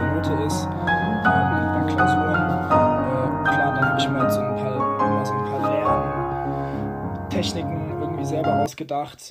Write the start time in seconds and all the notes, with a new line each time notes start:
Already playing: F#1 F#2 A#5 F#6 A#6
0.01 D#4
0.26 D#3
0.51 F#3
0.75 F3
0.87 G#5 G#6
1.02 F#3
1.25 F#2 F#5 D#6 F#6
1.51 D#4
1.76 D#3
1.98 F#3 F#5 D#6 F#6
2.25 F3
2.34 F5 F6
2.48 F#3
2.70 G1 G2 D#5 A#5 D#6
2.97 C#4
3.24 D#3
3.45 C#3 G5 D#6 G6
3.72 C3
3.82 F5 F6
3.97 C#3
4.20 G#2 D#5 D#6
4.49 G#3
4.75 G#3 C#4
4.80 C#5 C#6
4.99 G#2 C5 G#5 C6
5.29 G#3
5.58 G#3 D#4
5.64 D#5 D#6
5.85 C#2 C#5 G#5 C#6
6.17 F4
6.45 C#3
6.73 G#2
7.03 F#2
7.32 G#2
7.61 C#3
7.89 F4
8.17 C#3
8.44 G#2 F5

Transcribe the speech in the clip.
der Note ist. Mhm. Ähm, bei Klausuren, äh, klar, dann habe ich mir halt so ein paar, immer so ein paar Lernen Techniken irgendwie selber ausgedacht.